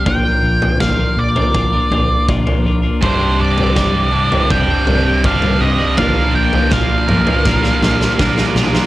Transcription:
<<
  \new Staff \with { instrumentName = "Lead electric guitar" } { \time 4/4 \key bes \mixolydian \tempo 4 = 81 g''4 f''8 d''4. r4 | c''8 d''4. g''4 f''8 ees''8 | f''8 g''8 f''2~ f''8 r8 | }
  \new Staff \with { instrumentName = "Clean electric guitar" } { \time 4/4 \key bes \mixolydian <bes, f bes d' f' bes'>4 <bes, f bes d' f' bes'>16 <bes d' f' bes'>8 <bes d' f' bes'>16 <bes d' f' bes'>16 <bes d' f' bes'>16 <bes d' f' bes'>8 <bes, f bes d' f' bes'>16 <bes d' f' bes'>16 <bes d' f' bes'>16 <bes d' f' bes'>16 | <c, g, c g d'>4 <c, g, c g d'>16 <c g d'>8 <c g d'>16 <g, c g d'>16 <c g d'>16 <g, c g d'>8 <c, g, c g d'>16 <c g>16 <g, c g>16 <c g d'>16 | <bes, f bes d' f' bes'>4 <bes, f bes d' f' bes'>16 <bes d' f' bes'>8 <bes d' f' bes'>16 <bes d' f' bes'>16 <bes d' f' bes'>16 <bes d' f' bes'>8 <bes, f bes d' f' bes'>16 <bes d' f' bes'>16 <bes d' f' bes'>16 <bes d' f' bes'>16 | }
  \new Staff \with { instrumentName = "Distorted electric guitar" } { \clef bass \time 4/4 \key bes \mixolydian r1 | <c, g, c g d'>4. <c, g, c g d'>4. <c, g, c g d'>4 | <bes, f bes d' f' bes'>4. <bes, f bes d' f' bes'>4. <bes, f bes d' f' bes'>4 | }
  \new Staff \with { instrumentName = "Fingered electric bass" } { \clef bass \time 4/4 \key bes \mixolydian bes,,8 bes,,8 bes,,8 bes,,8 bes,,8 bes,,8 bes,,8 bes,,8 | c,,8 c,,8 c,,8 c,,8 f,,8 c,,8 c,,8 c,,8 | bes,,8 bes,,8 bes,,8 bes,,8 bes,,8 bes,,8 bes,,8 b,,8 | }
  \new DrumStaff \with { instrumentName = "Drums" } \drummode { \time 4/4 <bd tomfh>8. tomfh16 <bd sn>8. tomfh16 bd8 tomfh8 bd16 tomfh8. | <bd tomfh>8. tomfh16 <bd sn>8. tomfh16 bd8 tomfh8 bd16 tomfh8. | <bd tomfh>8. tomfh16 <bd sn>8 toml16 tomfh16 <bd sn>16 sn16 sn16 sn16 <bd sn>16 sn16 sn16 sn16 | }
>>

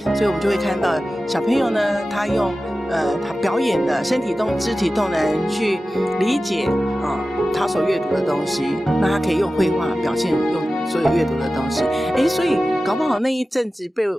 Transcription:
<<
  \new Staff \with { instrumentName = "Felt piano" } { \time 3/4 \key des \major \tempo 4 = 82 << { ees''2. | des''4 r4 c''4 | des''2. | bes'4 aes'8 ees''8 des''4 |
ges''2. | f''4 ees''8 c''8 r4 | } \\ { des,4 <aes' des'' f''>4 <f' aes' des''>4 | des,4 <f' aes' des''>4 <des' f' aes'>4 | des,4 <ges' aes' bes'>4 <ges aes' bes'>4 | des,4 <ges' bes'>4 <ges aes' bes'>4 |
ees,4 <ges ees' bes'>4 <ees' ges' bes'>4 | ees,4 <ees' ges' bes'>4 <ees' ges' bes'>4 | } >> }
  \new Staff \with { instrumentName = "Violin section" } { \time 3/4 \key des \major aes'8 c''8 bes'4 aes'4 | f'8 bes'2~ bes'8 | aes'2 ges'8 f'8 | ges'2 aes'4 |
bes'8 bes'4. aes'8 ges'8 | bes'8 aes'8 ges'4 ges'4 | }
  \new Staff \with { instrumentName = "Cello" } { \time 3/4 \key des \major aes'4 ges'8 f'8 ees'8 des'8 | f'8 ges'8 aes'8 f'4. | ges'8 aes'8 ges'4 aes'8 f'8 | ges'8 aes'8 ges'4 f'4 |
ees'4 ges'8 f'8 ees'8 des'8 | c'8 bes8 ges'2 | }
  \new Staff \with { instrumentName = "String section" } { \time 3/4 \key des \major <aes des' f''>2.~ | <aes des' f''>2. | <ges aes bes'>2.~ | <ges aes bes'>2. |
<bes ees' bes'>2.~ | <bes ees' bes'>2. | }
>>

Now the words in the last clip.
所以我们就会看到小朋友呢，他用呃他表演的身体动、肢体动能去理解啊。他所阅读的东西，那他可以用绘画表现，用所有阅读的东西。诶，所以搞不好那一阵子被